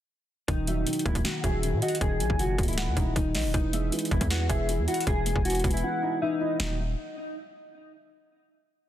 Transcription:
0.48 0.85 D#1 loud
0.48 0.85 D#3 medium
0.48 1.02 D#4 loud
0.48 kick loud
0.48 closed hi-hat medium
0.67 1.63 F#3 medium
0.67 0.85 E5 medium
0.67 closed hi-hat medium
0.86 1.23 D#3 medium
0.86 closed hi-hat medium
0.93 closed hi-hat medium
0.99 closed hi-hat soft
1.06 1.24 C#1 loud
1.06 2.01 A#3 medium
1.06 1.22 E4 medium
1.06 kick medium
1.06 closed hi-hat soft
1.15 kick loud
1.15 closed hi-hat medium
1.24 1.62 D#3 medium
1.24 1.41 F#4 medium
1.24 1.43 F#5 medium
1.24 snare loud
1.24 closed hi-hat medium
1.44 1.74 D#1 loud
1.44 2.39 F#4 medium
1.44 1.80 G#4 medium
1.44 1.80 E5 medium
1.44 kick loud
1.44 closed hi-hat medium
1.63 1.99 D#3 medium
1.63 closed hi-hat medium
1.73 1.82 A#2 loud
1.82 1.98 F#4 medium
1.82 2.78 D#5 medium
1.82 2.00 F#5 medium
1.82 closed hi-hat medium
1.88 closed hi-hat medium
1.95 closed hi-hat medium
2.01 2.22 D#1 loud
2.01 2.97 D#3 medium
2.01 2.37 G#4 loud
2.01 2.74 G#5 loud
2.01 kick loud
2.01 closed hi-hat medium
2.20 2.29 A#1 loud
2.20 3.16 F#3 medium
2.20 closed hi-hat medium
2.30 2.57 F#1 loud
2.30 kick medium
2.39 3.35 A#2 medium
2.39 2.66 F#4 medium
2.39 closed hi-hat medium
2.58 2.89 C#1 loud
2.58 3.54 A#3 medium
2.58 kick loud
2.58 closed hi-hat medium
2.63 closed hi-hat medium
2.68 3.13 E4 medium
2.68 closed hi-hat medium
2.73 closed hi-hat soft
2.78 3.14 F#5 medium
2.78 snare loud
2.78 closed hi-hat medium
2.87 2.96 D#2 loud
2.97 3.15 D#1 loud
2.97 3.54 D#4 medium
2.97 kick medium
2.97 closed hi-hat medium
3.16 3.36 D#1 loud
3.16 3.54 D#3 medium
3.16 3.52 D#4 medium
3.16 kick medium
3.16 closed hi-hat medium
3.35 3.46 A#1 loud
3.35 3.54 D#5 medium
3.35 snare loud
3.35 open hi-hat medium
3.45 3.54 D#1 loud
3.54 3.91 E1 loud
3.54 3.91 E3 medium
3.54 4.08 D#4 medium
3.54 kick loud
3.54 closed hi-hat medium
3.73 4.68 G#3 medium
3.73 3.91 E5 medium
3.73 closed hi-hat medium
3.92 4.29 E3 medium
3.92 closed hi-hat medium
3.99 closed hi-hat medium
4.05 closed hi-hat soft
4.11 4.21 E1 loud
4.11 5.07 B3 medium
4.11 4.27 E4 medium
4.11 kick medium
4.11 closed hi-hat soft
4.21 4.48 E2 loud
4.21 kick loud
4.21 closed hi-hat medium
4.30 4.68 E3 loud
4.30 4.47 F#4 medium
4.30 4.48 F#5 loud
4.30 snare loud
4.30 closed hi-hat medium
4.49 4.80 E1 loud
4.49 4.85 G#4 medium
4.49 4.85 E5 medium
4.49 kick medium
4.49 closed hi-hat medium
4.69 5.05 E3 medium
4.69 closed hi-hat medium
4.78 4.87 E2 loud
4.88 5.83 E4 medium
4.88 5.04 F#4 medium
4.88 5.06 F#5 medium
4.88 closed hi-hat medium
4.94 closed hi-hat medium
5.00 closed hi-hat medium
5.07 5.34 E1 loud
5.07 5.44 E3 medium
5.07 5.43 G#4 loud
5.07 5.79 G#5 loud
5.07 kick loud
5.07 closed hi-hat medium
5.26 6.22 G#3 medium
5.26 closed hi-hat medium
5.36 5.63 E1 loud
5.36 kick medium
5.45 5.82 E3 medium
5.45 5.72 F#4 medium
5.45 closed hi-hat medium
5.50 closed hi-hat medium
5.55 closed hi-hat medium
5.59 closed hi-hat soft
5.64 5.83 E1 loud
5.64 6.60 B3 medium
5.64 kick medium
5.64 closed hi-hat medium
5.71 6.19 E4 medium
5.71 closed hi-hat medium
5.77 closed hi-hat medium
5.83 6.20 E3 medium
5.83 6.19 F#5 medium
6.02 6.58 D#4 medium
6.22 6.60 E3 medium
6.22 6.58 D#4 medium
6.22 6.40 E5 medium
6.40 6.60 E4 medium
6.40 6.59 D#5 medium
6.60 6.95 D#1 loud
6.60 6.78 D#3 medium
6.60 6.78 F#3 medium
6.60 6.78 A#3 medium
6.60 6.78 D#4 medium
6.60 6.78 D#5 medium
6.60 snare loud

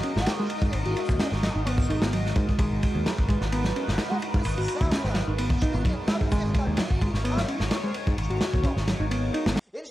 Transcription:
0.00 9.60 G#3 medium
0.00 0.11 C#4 medium
0.00 9.60 D#4 medium
0.00 9.60 F#4 medium
0.00 9.60 A#4 medium
0.00 2.58 D#5 medium
0.00 ride medium
0.16 0.24 G#1 medium
0.16 snare medium
0.26 snare loud
0.26 ride medium
0.39 0.46 G#3 loud
0.50 ride medium
0.62 0.70 G#2 medium
0.62 kick medium
0.73 0.82 G#1 loud
0.73 ride loud
0.85 0.94 G#1 medium
0.85 1.19 F#4 medium
0.85 ride soft
0.97 ride medium
1.09 1.17 D#2 medium
1.09 kick medium
1.20 1.28 C#4 medium
1.20 snare loud
1.20 ride loud
1.32 1.49 G#1 medium
1.32 snare soft
1.43 1.48 F#3 medium
1.43 snare medium
1.43 ride medium
1.55 1.85 G#1 loud
1.55 1.60 D#4 medium
1.67 1.89 B3 medium
1.67 ride medium
1.78 kick loud
1.89 1.99 G#1 medium
1.89 2.01 D#4 loud
1.89 ride medium
2.02 2.31 G#1 medium
2.02 2.12 B3 medium
2.02 snare loud
2.13 2.21 F#3 medium
2.13 ride medium
2.26 snare soft
2.36 2.45 G#2 medium
2.36 2.58 G#3 medium
2.36 kick loud
2.36 ride medium
2.49 kick medium
2.59 2.68 G#1 loud
2.59 3.05 G#3 loud
2.59 6.30 B4 medium
2.59 kick loud
2.59 ride medium
2.72 2.80 G#1 medium
2.83 kick medium
2.83 ride medium
2.95 3.03 D#2 medium
3.06 3.11 F#3 medium
3.06 snare loud
3.06 ride medium
3.18 3.35 G#1 medium
3.18 kick loud
3.29 3.37 G#3 loud
3.29 kick loud
3.29 ride medium
3.41 3.71 G#1 loud
3.41 snare soft
3.52 3.64 B3 loud
3.52 ride medium
3.64 3.71 F#3 medium
3.64 snare medium
3.76 3.83 C#4 medium
3.76 ride medium
3.88 3.96 G#1 loud
3.88 snare medium
3.98 snare loud
3.98 ride medium
4.12 4.18 G#3 loud
4.22 ride medium
4.34 4.42 G#2 medium
4.34 kick loud
4.45 4.55 G#1 loud
4.45 ride medium
4.58 4.66 G#1 medium
4.58 4.91 F#4 medium
4.58 ride soft
4.68 ride medium
4.81 4.89 D#2 loud
4.81 kick loud
4.91 5.00 C#4 medium
4.91 snare loud
4.91 ride medium
5.04 5.21 G#1 medium
5.04 snare soft
5.14 5.20 F#3 medium
5.14 snare medium
5.14 ride medium
5.28 5.57 G#1 loud
5.28 5.32 D#4 medium
5.38 5.61 B3 medium
5.38 ride loud
5.50 kick loud
5.61 5.73 D#4 loud
5.61 kick loud
5.61 ride medium
5.74 5.82 G#1 medium
5.74 5.84 B3 medium
5.85 5.93 F#3 medium
5.85 kick medium
5.85 ride medium
6.08 6.30 G#3 medium
6.08 snare loud
6.08 ride medium
6.21 6.29 G#2 medium
6.21 kick medium
6.32 6.41 G#1 loud
6.32 6.77 G#3 loud
6.32 9.60 C#5 medium
6.32 kick loud
6.32 ride medium
6.44 6.52 G#1 medium
6.55 kick loud
6.55 ride medium
6.67 6.75 D#2 medium
6.77 6.83 F#3 medium
6.77 snare loud
6.77 ride medium
6.90 7.07 G#1 medium
6.90 kick medium
7.01 7.09 G#3 loud
7.01 kick medium
7.01 ride medium
7.14 7.43 G#1 loud
7.14 snare soft
7.25 7.36 B3 loud
7.25 ride medium
7.37 7.44 F#3 medium
7.37 snare medium
7.48 7.56 C#4 medium
7.48 ride medium
7.60 7.68 G#1 loud
7.60 snare medium
7.71 snare loud
7.71 ride loud
7.84 7.90 G#3 loud
7.94 ride medium
8.07 8.15 G#2 medium
8.07 kick medium
8.18 8.27 G#1 loud
8.18 ride medium
8.30 8.38 G#1 medium
8.30 8.63 F#4 medium
8.30 ride soft
8.41 snare loud
8.41 ride medium
8.54 8.61 D#2 loud
8.54 kick medium
8.64 8.72 C#4 medium
8.64 kick medium
8.64 ride medium
8.76 8.93 G#1 medium
8.76 snare soft
8.87 8.92 F#3 medium
8.87 snare medium
8.87 ride medium
9.00 9.29 G#1 loud
9.00 9.04 D#4 medium
9.11 9.33 B3 medium
9.11 ride medium
9.34 9.45 D#4 loud
9.34 ride medium
9.46 9.54 G#1 loud
9.46 9.56 B3 medium
9.46 snare loud
9.56 snare loud

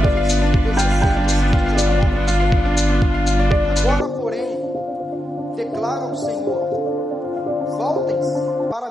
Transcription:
0.00 3.99 G1 medium
0.00 4.01 G3 medium
0.00 0.30 B3 medium
0.00 0.42 D4 medium
0.00 8.72 D4 medium
0.00 0.04 F4 medium
0.00 8.72 F4 medium
0.00 4.02 B4 medium
0.00 0.81 D5 medium
0.00 0.17 F5 loud
0.04 0.12 F4 medium
0.04 kick medium
0.17 0.29 F5 medium
0.29 0.36 B3 medium
0.29 shaker medium
0.42 0.49 D4 loud
0.54 kick loud
0.67 0.74 B3 medium
0.77 0.86 F4 medium
0.77 1.00 G5 medium
0.77 shaker medium
0.92 1.03 F5 medium
1.02 1.11 B3 medium
1.02 1.79 G5 medium
1.02 kick medium
1.17 1.23 D4 medium
1.29 shaker medium
1.42 1.48 B3 medium
1.53 1.61 F4 loud
1.53 kick medium
1.66 1.78 F5 medium
1.77 1.85 B3 medium
1.77 3.49 D5 medium
1.77 shaker medium
1.91 1.98 D4 medium
2.03 kick medium
2.15 2.22 B3 medium
2.28 2.35 F4 medium
2.28 shaker medium
2.40 2.52 F5 medium
2.52 2.60 B3 medium
2.52 kick medium
2.65 2.72 D4 medium
2.77 shaker medium
2.90 2.97 B3 medium
3.02 3.09 F4 medium
3.02 kick medium
3.14 3.26 F5 medium
3.27 3.39 F4 medium
3.27 shaker medium
3.39 3.51 D5 loud
3.51 3.59 F4 medium
3.51 4.02 D5 loud
3.51 kick loud
3.64 3.76 D4 medium
3.76 3.88 B4 medium
3.76 shaker medium
3.89 4.01 B3 medium
4.00 8.72 D3 medium
4.00 4.77 C5 medium
4.00 4.08 C5 medium
4.14 4.21 C4 medium
4.14 4.17 D5 medium
4.26 4.33 F4 medium
4.26 4.32 F5 medium
4.38 4.50 F5 medium
4.38 4.48 A5 medium
4.51 4.58 C4 medium
4.51 4.57 C6 medium
4.63 4.70 D4 medium
4.63 4.67 A5 medium
4.75 5.77 F5 medium
4.75 4.79 F5 medium
4.88 4.95 C4 medium
4.88 4.97 D5 medium
5.00 5.08 F4 medium
5.00 5.06 C5 medium
5.13 8.72 C5 medium
5.13 5.16 D5 medium
5.13 5.25 F5 medium
5.25 5.32 C4 medium
5.37 5.45 D4 medium
5.50 5.56 F5 medium
5.63 5.70 C4 medium
5.63 5.66 A5 medium
5.73 5.82 F4 medium
5.73 6.25 E5 medium
5.73 5.81 C6 medium
5.88 5.99 F5 medium
5.99 6.07 C4 medium
5.99 6.06 C5 medium
6.12 6.19 D4 medium
6.12 6.16 D5 medium
6.22 6.49 D5 medium
6.22 6.30 F5 medium
6.37 6.44 C4 medium
6.37 6.46 A5 medium
6.47 6.56 F4 medium
6.47 6.74 C5 medium
6.47 6.55 C6 medium
6.61 6.74 F5 medium
6.61 6.65 A5 medium
6.72 6.81 C4 medium
6.72 7.49 A4 medium
6.72 6.78 F5 medium
6.86 6.94 D4 medium
6.86 6.96 D5 medium
6.99 7.05 C5 medium
7.11 7.18 C4 medium
7.11 7.15 D5 medium
7.24 7.31 F4 medium
7.37 7.48 F5 medium
7.46 7.56 C4 medium
7.46 7.98 D5 medium
7.46 7.55 F5 medium
7.61 7.68 D4 medium
7.61 7.65 A5 medium
7.73 7.79 C6 medium
7.86 7.93 C4 medium
7.96 8.05 F4 medium
7.96 8.72 C5 medium
7.96 8.04 C5 medium
8.10 8.14 D5 medium
8.10 8.22 F5 medium
8.23 8.30 C4 medium
8.23 8.29 F5 medium
8.35 8.42 D4 medium
8.35 8.44 A5 medium
8.48 8.54 C6 medium
8.60 8.67 C4 medium
8.60 8.64 A5 medium

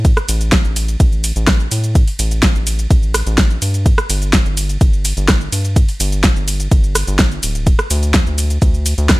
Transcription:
0.00 0.13 A2 medium
0.05 kick loud
0.05 closed hi-hat medium
0.05 ride medium
0.05 shaker soft
0.17 cross-stick medium
0.17 closed hi-hat soft
0.17 shaker soft
0.29 0.61 A1 loud
0.29 open hi-hat loud
0.29 ride medium
0.29 shaker medium
0.41 closed hi-hat soft
0.41 shaker soft
0.52 kick loud
0.52 snare loud
0.52 closed hi-hat medium
0.52 ride medium
0.52 shaker soft
0.65 0.96 A1 medium
0.65 shaker soft
0.76 open hi-hat loud
0.76 ride medium
0.76 shaker medium
0.88 closed hi-hat medium
0.88 shaker soft
1.00 1.32 A1 medium
1.00 kick loud
1.00 closed hi-hat medium
1.00 ride medium
1.00 shaker soft
1.12 shaker soft
1.24 open hi-hat loud
1.24 ride medium
1.24 shaker medium
1.36 1.68 A1 loud
1.36 closed hi-hat medium
1.36 shaker soft
1.47 kick loud
1.47 cross-stick medium
1.47 snare loud
1.47 closed hi-hat medium
1.47 ride medium
1.47 shaker soft
1.60 shaker soft
1.71 2.04 A2 medium
1.71 open hi-hat loud
1.71 ride medium
1.71 shaker medium
1.84 closed hi-hat medium
1.84 shaker soft
1.95 kick loud
1.95 closed hi-hat medium
1.95 ride medium
1.95 shaker soft
2.08 open hi-hat medium
2.08 shaker soft
2.19 2.51 A1 loud
2.19 open hi-hat loud
2.19 ride medium
2.19 shaker medium
2.31 closed hi-hat soft
2.31 shaker soft
2.43 kick loud
2.43 snare loud
2.43 closed hi-hat medium
2.43 ride medium
2.43 shaker soft
2.55 2.87 A1 medium
2.55 shaker soft
2.67 open hi-hat loud
2.67 ride medium
2.67 shaker medium
2.79 closed hi-hat soft
2.79 shaker soft
2.91 3.23 A1 medium
2.91 kick loud
2.91 closed hi-hat medium
2.91 ride medium
2.91 shaker soft
3.03 shaker soft
3.14 cross-stick medium
3.14 open hi-hat loud
3.14 ride medium
3.14 shaker medium
3.26 3.58 A1 loud
3.26 closed hi-hat soft
3.26 shaker soft
3.38 kick loud
3.38 snare loud
3.38 closed hi-hat medium
3.38 ride medium
3.38 shaker soft
3.50 shaker soft
3.62 3.94 G2 medium
3.62 open hi-hat loud
3.62 ride medium
3.62 shaker medium
3.74 closed hi-hat medium
3.74 shaker soft
3.86 kick loud
3.86 closed hi-hat medium
3.86 ride medium
3.86 shaker soft
3.98 cross-stick medium
3.98 closed hi-hat soft
3.98 shaker soft
4.10 4.42 G1 loud
4.10 open hi-hat loud
4.10 ride medium
4.10 shaker medium
4.22 closed hi-hat soft
4.22 shaker soft
4.33 kick loud
4.33 snare loud
4.33 closed hi-hat medium
4.33 ride medium
4.33 shaker soft
4.46 4.77 G1 medium
4.46 shaker soft
4.57 open hi-hat loud
4.57 ride medium
4.57 shaker medium
4.69 closed hi-hat soft
4.69 shaker soft
4.81 5.13 G1 medium
4.81 kick loud
4.81 closed hi-hat medium
4.81 ride medium
4.81 shaker soft
4.93 shaker soft
5.05 open hi-hat loud
5.05 ride medium
5.05 shaker medium
5.17 5.49 G1 loud
5.17 closed hi-hat medium
5.17 shaker soft
5.28 kick loud
5.28 cross-stick medium
5.28 snare loud
5.28 closed hi-hat medium
5.28 ride medium
5.28 shaker soft
5.41 shaker soft
5.52 5.85 G2 medium
5.52 open hi-hat loud
5.52 ride medium
5.52 shaker medium
5.65 closed hi-hat medium
5.65 shaker soft
5.76 kick loud
5.76 closed hi-hat medium
5.76 ride medium
5.76 shaker soft
5.89 open hi-hat medium
5.89 shaker soft
6.00 6.32 G1 loud
6.00 open hi-hat loud
6.00 ride medium
6.00 shaker medium
6.12 closed hi-hat medium
6.12 shaker soft
6.24 kick loud
6.24 snare loud
6.24 closed hi-hat medium
6.24 ride medium
6.24 shaker soft
6.36 6.68 G1 medium
6.36 shaker soft
6.48 open hi-hat medium
6.48 ride medium
6.48 shaker medium
6.60 closed hi-hat medium
6.60 shaker soft
6.71 7.04 G1 medium
6.71 kick loud
6.71 closed hi-hat medium
6.71 ride medium
6.71 shaker soft
6.84 shaker soft
6.95 cross-stick medium
6.95 open hi-hat loud
6.95 ride medium
6.95 shaker medium
7.07 7.39 G1 loud
7.07 closed hi-hat medium
7.07 shaker soft
7.19 kick loud
7.19 snare loud
7.19 closed hi-hat medium
7.19 ride medium
7.19 shaker soft
7.31 shaker soft
7.43 7.75 D1 medium
7.43 open hi-hat loud
7.43 ride medium
7.43 shaker medium
7.55 closed hi-hat medium
7.55 shaker soft
7.67 kick loud
7.67 closed hi-hat medium
7.67 ride medium
7.67 shaker soft
7.79 cross-stick medium
7.79 closed hi-hat soft
7.79 shaker soft
7.90 8.23 D2 loud
7.90 open hi-hat loud
7.90 ride medium
7.90 shaker medium
8.03 closed hi-hat medium
8.03 shaker soft
8.14 kick loud
8.14 snare loud
8.14 closed hi-hat medium
8.14 ride medium
8.14 shaker soft
8.26 8.58 D2 medium
8.26 shaker soft
8.38 open hi-hat loud
8.38 ride medium
8.38 shaker medium
8.50 closed hi-hat medium
8.50 shaker soft
8.62 8.94 D2 medium
8.62 kick loud
8.62 closed hi-hat medium
8.62 ride medium
8.62 shaker soft
8.74 shaker soft
8.86 open hi-hat loud
8.86 ride medium
8.86 shaker medium
8.98 9.20 D2 loud
8.98 closed hi-hat medium
8.98 shaker soft
9.09 kick loud
9.09 cross-stick medium
9.09 snare loud
9.09 closed hi-hat medium
9.09 ride medium
9.09 shaker soft

